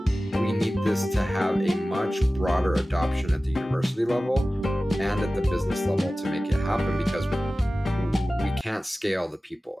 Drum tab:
CC |x-------|--------|--------|--------|
HH |-xxxxxxx|xxxxxxxx|xxxxxxxx|xxxxxxxx|
SD |--o---o-|--o---o-|--o---o-|--o---o-|
BD |o---o---|o---o---|o---o---|o---o---|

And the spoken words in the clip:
we need this to have a much broader adoption at the university level and at the business level to make it happen because we can't scale the people.